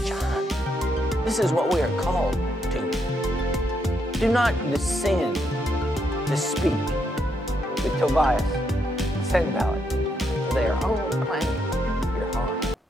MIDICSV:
0, 0, Header, 1, 6, 480
1, 0, Start_track
1, 0, Tempo, 606061
1, 1845, Time_signature, 4, 2, 24, 8
1, 10089, End_track
2, 0, Start_track
2, 0, Title_t, "Analog synth lead"
2, 0, Program_c, 0, 81
2, 0, Note_on_c, 0, 67, 84
2, 404, Note_on_c, 0, 70, 99
2, 415, Note_off_c, 0, 67, 0
2, 880, Note_off_c, 0, 70, 0
2, 885, Note_on_c, 0, 69, 94
2, 1108, Note_off_c, 0, 69, 0
2, 1127, Note_on_c, 0, 70, 109
2, 1606, Note_on_c, 0, 72, 104
2, 1618, Note_off_c, 0, 70, 0
2, 1847, Note_on_c, 0, 69, 99
2, 1859, Note_off_c, 0, 72, 0
2, 2084, Note_off_c, 0, 69, 0
2, 2089, Note_on_c, 0, 69, 107
2, 3495, Note_off_c, 0, 69, 0
2, 3765, Note_on_c, 0, 65, 87
2, 4242, Note_on_c, 0, 69, 92
2, 4254, Note_off_c, 0, 65, 0
2, 4720, Note_on_c, 0, 67, 93
2, 4731, Note_off_c, 0, 69, 0
2, 4959, Note_on_c, 0, 69, 108
2, 4971, Note_off_c, 0, 67, 0
2, 5438, Note_on_c, 0, 72, 105
2, 5450, Note_off_c, 0, 69, 0
2, 5674, Note_off_c, 0, 72, 0
2, 5678, Note_on_c, 0, 71, 96
2, 5788, Note_off_c, 0, 71, 0
2, 5918, Note_on_c, 0, 71, 109
2, 7329, Note_off_c, 0, 71, 0
2, 7606, Note_on_c, 0, 67, 89
2, 8054, Note_off_c, 0, 67, 0
2, 8087, Note_on_c, 0, 70, 97
2, 8566, Note_on_c, 0, 69, 93
2, 8577, Note_off_c, 0, 70, 0
2, 8800, Note_off_c, 0, 69, 0
2, 8805, Note_on_c, 0, 70, 108
2, 9284, Note_on_c, 0, 72, 104
2, 9295, Note_off_c, 0, 70, 0
2, 9522, Note_on_c, 0, 69, 99
2, 9534, Note_off_c, 0, 72, 0
2, 9756, Note_off_c, 0, 69, 0
2, 9761, Note_on_c, 0, 69, 106
2, 10089, Note_off_c, 0, 69, 0
2, 10089, End_track
3, 0, Start_track
3, 0, Title_t, "Synth pluck"
3, 0, Program_c, 1, 84
3, 43, Note_on_c, 1, 55, 74
3, 150, Note_off_c, 1, 55, 0
3, 165, Note_on_c, 1, 60, 79
3, 271, Note_off_c, 1, 60, 0
3, 285, Note_on_c, 1, 67, 95
3, 391, Note_off_c, 1, 67, 0
3, 404, Note_on_c, 1, 75, 79
3, 511, Note_off_c, 1, 75, 0
3, 524, Note_on_c, 1, 79, 83
3, 631, Note_off_c, 1, 79, 0
3, 644, Note_on_c, 1, 84, 100
3, 751, Note_off_c, 1, 84, 0
3, 764, Note_on_c, 1, 91, 89
3, 871, Note_off_c, 1, 91, 0
3, 884, Note_on_c, 1, 84, 88
3, 991, Note_off_c, 1, 84, 0
3, 1004, Note_on_c, 1, 79, 98
3, 1111, Note_off_c, 1, 79, 0
3, 1123, Note_on_c, 1, 75, 79
3, 1230, Note_off_c, 1, 75, 0
3, 1243, Note_on_c, 1, 67, 84
3, 1350, Note_off_c, 1, 67, 0
3, 1363, Note_on_c, 1, 60, 91
3, 1470, Note_off_c, 1, 60, 0
3, 1482, Note_on_c, 1, 55, 73
3, 1590, Note_off_c, 1, 55, 0
3, 1603, Note_on_c, 1, 53, 69
3, 1710, Note_off_c, 1, 53, 0
3, 1724, Note_on_c, 1, 57, 90
3, 1831, Note_off_c, 1, 57, 0
3, 1844, Note_on_c, 1, 53, 87
3, 1951, Note_off_c, 1, 53, 0
3, 1963, Note_on_c, 1, 57, 75
3, 2070, Note_off_c, 1, 57, 0
3, 2084, Note_on_c, 1, 60, 82
3, 2191, Note_off_c, 1, 60, 0
3, 2204, Note_on_c, 1, 69, 93
3, 2311, Note_off_c, 1, 69, 0
3, 2324, Note_on_c, 1, 77, 82
3, 2431, Note_off_c, 1, 77, 0
3, 2444, Note_on_c, 1, 81, 82
3, 2551, Note_off_c, 1, 81, 0
3, 2565, Note_on_c, 1, 84, 99
3, 2671, Note_off_c, 1, 84, 0
3, 2685, Note_on_c, 1, 93, 91
3, 2791, Note_off_c, 1, 93, 0
3, 2806, Note_on_c, 1, 84, 86
3, 2912, Note_off_c, 1, 84, 0
3, 2924, Note_on_c, 1, 81, 96
3, 3031, Note_off_c, 1, 81, 0
3, 3045, Note_on_c, 1, 77, 81
3, 3151, Note_off_c, 1, 77, 0
3, 3165, Note_on_c, 1, 69, 83
3, 3271, Note_off_c, 1, 69, 0
3, 3285, Note_on_c, 1, 60, 93
3, 3391, Note_off_c, 1, 60, 0
3, 3406, Note_on_c, 1, 57, 75
3, 3512, Note_off_c, 1, 57, 0
3, 3525, Note_on_c, 1, 53, 72
3, 3631, Note_off_c, 1, 53, 0
3, 3645, Note_on_c, 1, 57, 91
3, 3752, Note_off_c, 1, 57, 0
3, 3765, Note_on_c, 1, 50, 86
3, 3871, Note_off_c, 1, 50, 0
3, 3885, Note_on_c, 1, 57, 76
3, 3991, Note_off_c, 1, 57, 0
3, 4005, Note_on_c, 1, 60, 81
3, 4111, Note_off_c, 1, 60, 0
3, 4124, Note_on_c, 1, 65, 92
3, 4231, Note_off_c, 1, 65, 0
3, 4245, Note_on_c, 1, 74, 82
3, 4352, Note_off_c, 1, 74, 0
3, 4365, Note_on_c, 1, 81, 85
3, 4471, Note_off_c, 1, 81, 0
3, 4486, Note_on_c, 1, 84, 99
3, 4592, Note_off_c, 1, 84, 0
3, 4605, Note_on_c, 1, 89, 88
3, 4712, Note_off_c, 1, 89, 0
3, 4726, Note_on_c, 1, 84, 86
3, 4832, Note_off_c, 1, 84, 0
3, 4846, Note_on_c, 1, 81, 100
3, 4952, Note_off_c, 1, 81, 0
3, 4966, Note_on_c, 1, 74, 78
3, 5072, Note_off_c, 1, 74, 0
3, 5086, Note_on_c, 1, 65, 83
3, 5192, Note_off_c, 1, 65, 0
3, 5205, Note_on_c, 1, 60, 93
3, 5311, Note_off_c, 1, 60, 0
3, 5326, Note_on_c, 1, 57, 73
3, 5432, Note_off_c, 1, 57, 0
3, 5446, Note_on_c, 1, 50, 69
3, 5552, Note_off_c, 1, 50, 0
3, 5565, Note_on_c, 1, 57, 88
3, 5671, Note_off_c, 1, 57, 0
3, 5684, Note_on_c, 1, 50, 86
3, 5791, Note_off_c, 1, 50, 0
3, 5805, Note_on_c, 1, 55, 74
3, 5911, Note_off_c, 1, 55, 0
3, 5926, Note_on_c, 1, 59, 81
3, 6032, Note_off_c, 1, 59, 0
3, 6045, Note_on_c, 1, 67, 93
3, 6151, Note_off_c, 1, 67, 0
3, 6165, Note_on_c, 1, 74, 84
3, 6271, Note_off_c, 1, 74, 0
3, 6286, Note_on_c, 1, 79, 81
3, 6392, Note_off_c, 1, 79, 0
3, 6406, Note_on_c, 1, 83, 100
3, 6512, Note_off_c, 1, 83, 0
3, 6525, Note_on_c, 1, 91, 86
3, 6631, Note_off_c, 1, 91, 0
3, 6646, Note_on_c, 1, 83, 84
3, 6752, Note_off_c, 1, 83, 0
3, 6767, Note_on_c, 1, 79, 99
3, 6872, Note_off_c, 1, 79, 0
3, 6886, Note_on_c, 1, 74, 83
3, 6992, Note_off_c, 1, 74, 0
3, 7006, Note_on_c, 1, 67, 82
3, 7112, Note_off_c, 1, 67, 0
3, 7125, Note_on_c, 1, 59, 92
3, 7231, Note_off_c, 1, 59, 0
3, 7245, Note_on_c, 1, 55, 73
3, 7352, Note_off_c, 1, 55, 0
3, 7367, Note_on_c, 1, 50, 71
3, 7472, Note_off_c, 1, 50, 0
3, 7486, Note_on_c, 1, 55, 91
3, 7592, Note_off_c, 1, 55, 0
3, 7605, Note_on_c, 1, 51, 85
3, 7711, Note_off_c, 1, 51, 0
3, 7725, Note_on_c, 1, 55, 74
3, 7831, Note_off_c, 1, 55, 0
3, 7846, Note_on_c, 1, 60, 81
3, 7952, Note_off_c, 1, 60, 0
3, 7966, Note_on_c, 1, 67, 92
3, 8072, Note_off_c, 1, 67, 0
3, 8085, Note_on_c, 1, 75, 80
3, 8191, Note_off_c, 1, 75, 0
3, 8205, Note_on_c, 1, 79, 83
3, 8311, Note_off_c, 1, 79, 0
3, 8325, Note_on_c, 1, 84, 99
3, 8431, Note_off_c, 1, 84, 0
3, 8444, Note_on_c, 1, 91, 90
3, 8551, Note_off_c, 1, 91, 0
3, 8564, Note_on_c, 1, 84, 89
3, 8671, Note_off_c, 1, 84, 0
3, 8683, Note_on_c, 1, 79, 99
3, 8790, Note_off_c, 1, 79, 0
3, 8803, Note_on_c, 1, 75, 78
3, 8910, Note_off_c, 1, 75, 0
3, 8923, Note_on_c, 1, 67, 81
3, 9030, Note_off_c, 1, 67, 0
3, 9043, Note_on_c, 1, 60, 92
3, 9150, Note_off_c, 1, 60, 0
3, 9164, Note_on_c, 1, 55, 73
3, 9271, Note_off_c, 1, 55, 0
3, 9285, Note_on_c, 1, 53, 68
3, 9391, Note_off_c, 1, 53, 0
3, 9405, Note_on_c, 1, 57, 95
3, 9511, Note_off_c, 1, 57, 0
3, 9525, Note_on_c, 1, 53, 87
3, 9631, Note_off_c, 1, 53, 0
3, 9645, Note_on_c, 1, 57, 72
3, 9751, Note_off_c, 1, 57, 0
3, 9764, Note_on_c, 1, 60, 83
3, 9871, Note_off_c, 1, 60, 0
3, 9883, Note_on_c, 1, 69, 93
3, 9990, Note_off_c, 1, 69, 0
3, 10004, Note_on_c, 1, 77, 80
3, 10089, Note_off_c, 1, 77, 0
3, 10089, End_track
4, 0, Start_track
4, 0, Title_t, "String machine"
4, 0, Program_c, 2, 50
4, 0, Note_on_c, 2, 60, 80
4, 0, Note_on_c, 2, 63, 73
4, 0, Note_on_c, 2, 67, 85
4, 1587, Note_off_c, 2, 63, 0
4, 1587, Note_off_c, 2, 67, 0
4, 1603, Note_on_c, 2, 69, 87
4, 1604, Note_on_c, 2, 65, 71
4, 3731, Note_off_c, 2, 60, 0
4, 3742, Note_off_c, 2, 69, 0
4, 3763, Note_on_c, 2, 50, 77
4, 3763, Note_on_c, 2, 62, 76
4, 3763, Note_on_c, 2, 69, 74
4, 3764, Note_on_c, 2, 72, 90
4, 5652, Note_off_c, 2, 65, 0
4, 5664, Note_off_c, 2, 62, 0
4, 5664, Note_off_c, 2, 69, 0
4, 5665, Note_off_c, 2, 50, 0
4, 5665, Note_off_c, 2, 72, 0
4, 5683, Note_on_c, 2, 59, 82
4, 5683, Note_on_c, 2, 67, 90
4, 5684, Note_on_c, 2, 62, 74
4, 7585, Note_off_c, 2, 59, 0
4, 7585, Note_off_c, 2, 62, 0
4, 7604, Note_on_c, 2, 63, 74
4, 7605, Note_on_c, 2, 60, 80
4, 9252, Note_off_c, 2, 67, 0
4, 9268, Note_off_c, 2, 63, 0
4, 9283, Note_on_c, 2, 65, 71
4, 9283, Note_on_c, 2, 69, 86
4, 10089, Note_off_c, 2, 60, 0
4, 10089, Note_off_c, 2, 65, 0
4, 10089, Note_off_c, 2, 69, 0
4, 10089, End_track
5, 0, Start_track
5, 0, Title_t, "Analog synth bass"
5, 0, Program_c, 3, 38
5, 162, Note_on_c, 3, 36, 100
5, 262, Note_off_c, 3, 36, 0
5, 403, Note_on_c, 3, 36, 98
5, 502, Note_off_c, 3, 36, 0
5, 645, Note_on_c, 3, 36, 91
5, 743, Note_off_c, 3, 36, 0
5, 764, Note_on_c, 3, 36, 99
5, 863, Note_off_c, 3, 36, 0
5, 884, Note_on_c, 3, 36, 114
5, 983, Note_off_c, 3, 36, 0
5, 1126, Note_on_c, 3, 48, 101
5, 1224, Note_off_c, 3, 48, 0
5, 1365, Note_on_c, 3, 36, 100
5, 1464, Note_off_c, 3, 36, 0
5, 1605, Note_on_c, 3, 29, 100
5, 1901, Note_off_c, 3, 29, 0
5, 2086, Note_on_c, 3, 29, 105
5, 2184, Note_off_c, 3, 29, 0
5, 2325, Note_on_c, 3, 29, 98
5, 2423, Note_off_c, 3, 29, 0
5, 2565, Note_on_c, 3, 29, 102
5, 2664, Note_off_c, 3, 29, 0
5, 2686, Note_on_c, 3, 29, 94
5, 2784, Note_off_c, 3, 29, 0
5, 2804, Note_on_c, 3, 29, 98
5, 2903, Note_off_c, 3, 29, 0
5, 3045, Note_on_c, 3, 41, 96
5, 3144, Note_off_c, 3, 41, 0
5, 3285, Note_on_c, 3, 29, 110
5, 3383, Note_off_c, 3, 29, 0
5, 3526, Note_on_c, 3, 36, 92
5, 3624, Note_off_c, 3, 36, 0
5, 3765, Note_on_c, 3, 38, 104
5, 3863, Note_off_c, 3, 38, 0
5, 4005, Note_on_c, 3, 38, 100
5, 4103, Note_off_c, 3, 38, 0
5, 4244, Note_on_c, 3, 38, 100
5, 4343, Note_off_c, 3, 38, 0
5, 4482, Note_on_c, 3, 38, 96
5, 4582, Note_off_c, 3, 38, 0
5, 4604, Note_on_c, 3, 38, 103
5, 4703, Note_off_c, 3, 38, 0
5, 4725, Note_on_c, 3, 38, 103
5, 4823, Note_off_c, 3, 38, 0
5, 4963, Note_on_c, 3, 50, 95
5, 5062, Note_off_c, 3, 50, 0
5, 5204, Note_on_c, 3, 38, 103
5, 5303, Note_off_c, 3, 38, 0
5, 5445, Note_on_c, 3, 29, 93
5, 5543, Note_off_c, 3, 29, 0
5, 5684, Note_on_c, 3, 31, 112
5, 5783, Note_off_c, 3, 31, 0
5, 5923, Note_on_c, 3, 31, 92
5, 6022, Note_off_c, 3, 31, 0
5, 6162, Note_on_c, 3, 31, 99
5, 6262, Note_off_c, 3, 31, 0
5, 6404, Note_on_c, 3, 31, 93
5, 6503, Note_off_c, 3, 31, 0
5, 6523, Note_on_c, 3, 31, 92
5, 6622, Note_off_c, 3, 31, 0
5, 6643, Note_on_c, 3, 31, 95
5, 6743, Note_off_c, 3, 31, 0
5, 6885, Note_on_c, 3, 43, 94
5, 6984, Note_off_c, 3, 43, 0
5, 7124, Note_on_c, 3, 31, 100
5, 7223, Note_off_c, 3, 31, 0
5, 7364, Note_on_c, 3, 35, 95
5, 7463, Note_off_c, 3, 35, 0
5, 7605, Note_on_c, 3, 36, 102
5, 7703, Note_off_c, 3, 36, 0
5, 7844, Note_on_c, 3, 36, 98
5, 7943, Note_off_c, 3, 36, 0
5, 8086, Note_on_c, 3, 36, 100
5, 8184, Note_off_c, 3, 36, 0
5, 8324, Note_on_c, 3, 36, 96
5, 8423, Note_off_c, 3, 36, 0
5, 8445, Note_on_c, 3, 36, 98
5, 8544, Note_off_c, 3, 36, 0
5, 8564, Note_on_c, 3, 36, 112
5, 8663, Note_off_c, 3, 36, 0
5, 8806, Note_on_c, 3, 48, 103
5, 8904, Note_off_c, 3, 48, 0
5, 9046, Note_on_c, 3, 36, 100
5, 9144, Note_off_c, 3, 36, 0
5, 9285, Note_on_c, 3, 29, 97
5, 9581, Note_off_c, 3, 29, 0
5, 9765, Note_on_c, 3, 29, 108
5, 9864, Note_off_c, 3, 29, 0
5, 10004, Note_on_c, 3, 29, 94
5, 10089, Note_off_c, 3, 29, 0
5, 10089, End_track
6, 0, Start_track
6, 0, Title_t, "Drums"
6, 162, Note_on_c, 9, 42, 74
6, 241, Note_off_c, 9, 42, 0
6, 403, Note_on_c, 9, 38, 102
6, 403, Note_on_c, 9, 42, 69
6, 482, Note_off_c, 9, 38, 0
6, 482, Note_off_c, 9, 42, 0
6, 524, Note_on_c, 9, 47, 90
6, 603, Note_off_c, 9, 47, 0
6, 645, Note_on_c, 9, 42, 68
6, 724, Note_off_c, 9, 42, 0
6, 884, Note_on_c, 9, 36, 75
6, 884, Note_on_c, 9, 42, 84
6, 963, Note_off_c, 9, 36, 0
6, 963, Note_off_c, 9, 42, 0
6, 1127, Note_on_c, 9, 42, 68
6, 1206, Note_off_c, 9, 42, 0
6, 1364, Note_on_c, 9, 38, 100
6, 1365, Note_on_c, 9, 42, 73
6, 1365, Note_on_c, 9, 45, 85
6, 1443, Note_off_c, 9, 38, 0
6, 1444, Note_off_c, 9, 42, 0
6, 1444, Note_off_c, 9, 45, 0
6, 1486, Note_on_c, 9, 45, 93
6, 1565, Note_off_c, 9, 45, 0
6, 1605, Note_on_c, 9, 42, 62
6, 1685, Note_off_c, 9, 42, 0
6, 1845, Note_on_c, 9, 36, 108
6, 1845, Note_on_c, 9, 42, 75
6, 1924, Note_off_c, 9, 36, 0
6, 1924, Note_off_c, 9, 42, 0
6, 2084, Note_on_c, 9, 42, 77
6, 2163, Note_off_c, 9, 42, 0
6, 2326, Note_on_c, 9, 38, 106
6, 2326, Note_on_c, 9, 42, 73
6, 2405, Note_off_c, 9, 38, 0
6, 2405, Note_off_c, 9, 42, 0
6, 2444, Note_on_c, 9, 47, 87
6, 2523, Note_off_c, 9, 47, 0
6, 2564, Note_on_c, 9, 42, 68
6, 2643, Note_off_c, 9, 42, 0
6, 2804, Note_on_c, 9, 36, 76
6, 2805, Note_on_c, 9, 42, 84
6, 2884, Note_off_c, 9, 36, 0
6, 2885, Note_off_c, 9, 42, 0
6, 3045, Note_on_c, 9, 36, 87
6, 3047, Note_on_c, 9, 42, 70
6, 3124, Note_off_c, 9, 36, 0
6, 3127, Note_off_c, 9, 42, 0
6, 3285, Note_on_c, 9, 38, 104
6, 3285, Note_on_c, 9, 42, 74
6, 3285, Note_on_c, 9, 45, 86
6, 3364, Note_off_c, 9, 38, 0
6, 3364, Note_off_c, 9, 42, 0
6, 3364, Note_off_c, 9, 45, 0
6, 3408, Note_on_c, 9, 45, 90
6, 3488, Note_off_c, 9, 45, 0
6, 3527, Note_on_c, 9, 42, 62
6, 3606, Note_off_c, 9, 42, 0
6, 3765, Note_on_c, 9, 36, 106
6, 3767, Note_on_c, 9, 42, 78
6, 3845, Note_off_c, 9, 36, 0
6, 3846, Note_off_c, 9, 42, 0
6, 4005, Note_on_c, 9, 42, 74
6, 4084, Note_off_c, 9, 42, 0
6, 4246, Note_on_c, 9, 38, 109
6, 4246, Note_on_c, 9, 42, 68
6, 4325, Note_off_c, 9, 38, 0
6, 4325, Note_off_c, 9, 42, 0
6, 4364, Note_on_c, 9, 47, 91
6, 4444, Note_off_c, 9, 47, 0
6, 4484, Note_on_c, 9, 42, 67
6, 4564, Note_off_c, 9, 42, 0
6, 4724, Note_on_c, 9, 36, 76
6, 4725, Note_on_c, 9, 42, 82
6, 4803, Note_off_c, 9, 36, 0
6, 4804, Note_off_c, 9, 42, 0
6, 4966, Note_on_c, 9, 42, 70
6, 5045, Note_off_c, 9, 42, 0
6, 5204, Note_on_c, 9, 38, 102
6, 5204, Note_on_c, 9, 42, 75
6, 5204, Note_on_c, 9, 45, 84
6, 5283, Note_off_c, 9, 38, 0
6, 5284, Note_off_c, 9, 42, 0
6, 5284, Note_off_c, 9, 45, 0
6, 5325, Note_on_c, 9, 45, 92
6, 5405, Note_off_c, 9, 45, 0
6, 5445, Note_on_c, 9, 42, 61
6, 5524, Note_off_c, 9, 42, 0
6, 5684, Note_on_c, 9, 36, 106
6, 5684, Note_on_c, 9, 42, 74
6, 5763, Note_off_c, 9, 36, 0
6, 5763, Note_off_c, 9, 42, 0
6, 5922, Note_on_c, 9, 42, 74
6, 6001, Note_off_c, 9, 42, 0
6, 6163, Note_on_c, 9, 38, 101
6, 6163, Note_on_c, 9, 42, 69
6, 6242, Note_off_c, 9, 38, 0
6, 6242, Note_off_c, 9, 42, 0
6, 6283, Note_on_c, 9, 47, 89
6, 6362, Note_off_c, 9, 47, 0
6, 6403, Note_on_c, 9, 42, 68
6, 6482, Note_off_c, 9, 42, 0
6, 6644, Note_on_c, 9, 36, 75
6, 6644, Note_on_c, 9, 42, 83
6, 6723, Note_off_c, 9, 36, 0
6, 6723, Note_off_c, 9, 42, 0
6, 6766, Note_on_c, 9, 47, 59
6, 6846, Note_off_c, 9, 47, 0
6, 6884, Note_on_c, 9, 36, 85
6, 6886, Note_on_c, 9, 42, 70
6, 6963, Note_off_c, 9, 36, 0
6, 6965, Note_off_c, 9, 42, 0
6, 7124, Note_on_c, 9, 38, 99
6, 7125, Note_on_c, 9, 42, 72
6, 7125, Note_on_c, 9, 45, 84
6, 7203, Note_off_c, 9, 38, 0
6, 7204, Note_off_c, 9, 42, 0
6, 7204, Note_off_c, 9, 45, 0
6, 7246, Note_on_c, 9, 45, 92
6, 7325, Note_off_c, 9, 45, 0
6, 7364, Note_on_c, 9, 42, 62
6, 7444, Note_off_c, 9, 42, 0
6, 7604, Note_on_c, 9, 36, 107
6, 7604, Note_on_c, 9, 42, 77
6, 7683, Note_off_c, 9, 42, 0
6, 7684, Note_off_c, 9, 36, 0
6, 7843, Note_on_c, 9, 42, 76
6, 7923, Note_off_c, 9, 42, 0
6, 8084, Note_on_c, 9, 38, 104
6, 8085, Note_on_c, 9, 42, 73
6, 8164, Note_off_c, 9, 38, 0
6, 8164, Note_off_c, 9, 42, 0
6, 8204, Note_on_c, 9, 47, 90
6, 8283, Note_off_c, 9, 47, 0
6, 8324, Note_on_c, 9, 42, 66
6, 8403, Note_off_c, 9, 42, 0
6, 8564, Note_on_c, 9, 36, 76
6, 8565, Note_on_c, 9, 42, 84
6, 8643, Note_off_c, 9, 36, 0
6, 8644, Note_off_c, 9, 42, 0
6, 8806, Note_on_c, 9, 42, 70
6, 8886, Note_off_c, 9, 42, 0
6, 9044, Note_on_c, 9, 38, 103
6, 9045, Note_on_c, 9, 42, 75
6, 9045, Note_on_c, 9, 45, 87
6, 9124, Note_off_c, 9, 38, 0
6, 9124, Note_off_c, 9, 42, 0
6, 9124, Note_off_c, 9, 45, 0
6, 9167, Note_on_c, 9, 45, 90
6, 9246, Note_off_c, 9, 45, 0
6, 9286, Note_on_c, 9, 42, 60
6, 9365, Note_off_c, 9, 42, 0
6, 9525, Note_on_c, 9, 36, 109
6, 9525, Note_on_c, 9, 42, 76
6, 9604, Note_off_c, 9, 36, 0
6, 9604, Note_off_c, 9, 42, 0
6, 9764, Note_on_c, 9, 42, 75
6, 9843, Note_off_c, 9, 42, 0
6, 10005, Note_on_c, 9, 38, 105
6, 10005, Note_on_c, 9, 42, 71
6, 10084, Note_off_c, 9, 38, 0
6, 10084, Note_off_c, 9, 42, 0
6, 10089, End_track
0, 0, End_of_file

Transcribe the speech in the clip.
shine. This is what we are called to. Do not descend to speak with Tobias and Sanballat for they are only planning your harm